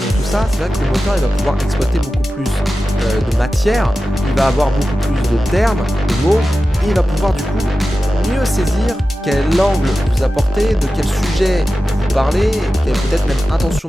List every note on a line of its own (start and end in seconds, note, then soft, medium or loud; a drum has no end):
0.00 riser medium
0.10 0.51 G1 loud
0.10 13.78 G3 medium
0.10 13.78 D4 medium
0.10 6.94 D5 medium
0.10 kick loud
0.10 closed hi-hat medium
0.10 crash loud
0.32 closed hi-hat medium
0.42 kick medium
0.53 0.73 G1 loud
0.53 closed hi-hat medium
0.74 1.05 G1 loud
0.74 closed hi-hat medium
0.96 snare loud
0.96 clap medium
0.96 closed hi-hat medium
1.06 1.37 G1 loud
1.17 closed hi-hat medium
1.39 1.80 G1 loud
1.39 closed hi-hat medium
1.60 open hi-hat medium
1.82 2.01 A#1 loud
1.82 closed hi-hat medium
2.03 closed hi-hat medium
2.14 kick medium
2.24 closed hi-hat medium
2.46 2.76 G1 medium
2.46 closed hi-hat medium
2.67 snare loud
2.67 clap medium
2.67 closed hi-hat medium
2.78 3.19 G1 loud
2.89 closed hi-hat medium
2.99 snare soft
3.10 closed hi-hat medium
3.21 3.41 A#1 loud
3.21 kick medium
3.32 kick loud
3.32 open hi-hat medium
3.53 3.94 G1 loud
3.53 kick loud
3.53 closed hi-hat medium
3.74 closed hi-hat medium
3.85 kick medium
3.96 4.15 G1 loud
3.96 closed hi-hat medium
4.17 4.48 G1 loud
4.17 closed hi-hat medium
4.39 snare loud
4.39 clap medium
4.39 closed hi-hat medium
4.49 4.80 G1 loud
4.60 closed hi-hat medium
4.81 5.23 G1 loud
4.81 closed hi-hat medium
5.03 open hi-hat medium
5.24 5.44 A#1 loud
5.24 closed hi-hat medium
5.46 5.87 G1 loud
5.46 closed hi-hat soft
5.57 kick medium
5.67 closed hi-hat medium
5.89 6.19 G1 medium
5.89 closed hi-hat medium
6.10 snare loud
6.10 clap medium
6.10 closed hi-hat medium
6.21 6.83 D2 loud
6.31 closed hi-hat soft
6.42 snare soft
6.53 closed hi-hat medium
6.64 kick medium
6.74 kick loud
6.74 open hi-hat medium
6.85 6.94 A#1 loud
6.96 7.37 G1 loud
6.96 13.79 G5 medium
6.96 kick loud
6.96 closed hi-hat medium
7.17 closed hi-hat medium
7.28 kick medium
7.39 7.58 G1 loud
7.39 closed hi-hat medium
7.60 7.91 G1 medium
7.60 closed hi-hat medium
7.81 snare loud
7.81 clap medium
7.81 closed hi-hat medium
7.92 8.23 G1 loud
8.03 closed hi-hat medium
8.24 8.65 G1 loud
8.24 closed hi-hat medium
8.46 open hi-hat medium
8.67 8.87 A#1 loud
8.67 closed hi-hat medium
8.89 closed hi-hat medium
8.99 kick medium
9.10 closed hi-hat medium
9.31 9.62 G1 medium
9.31 closed hi-hat medium
9.53 snare loud
9.53 clap medium
9.53 closed hi-hat medium
9.64 10.05 G1 loud
9.74 closed hi-hat medium
9.85 snare soft
9.96 closed hi-hat medium
10.07 10.26 A#1 loud
10.07 kick medium
10.17 kick loud
10.17 open hi-hat medium
10.39 10.80 G1 loud
10.39 kick loud
10.39 closed hi-hat medium
10.60 closed hi-hat medium
10.71 kick medium
10.81 11.01 G1 loud
10.81 closed hi-hat medium
11.03 11.33 G1 loud
11.03 closed hi-hat medium
11.24 snare loud
11.24 clap medium
11.24 closed hi-hat medium
11.35 11.66 G1 loud
11.46 closed hi-hat medium
11.67 12.08 G1 loud
11.67 closed hi-hat medium
11.89 open hi-hat loud
12.10 12.30 A#1 loud
12.10 closed hi-hat medium
12.31 12.73 G1 loud
12.31 closed hi-hat medium
12.42 kick medium
12.53 closed hi-hat medium
12.74 12.83 D2 loud
12.74 closed hi-hat medium
12.85 13.26 G1 loud
12.96 snare loud
12.96 clap medium
12.96 closed hi-hat medium
13.17 closed hi-hat medium
13.28 13.79 G1 loud
13.28 snare soft
13.39 closed hi-hat medium
13.49 kick medium
13.60 kick loud
13.60 open hi-hat medium
13.60 high tom medium
13.71 mid tom medium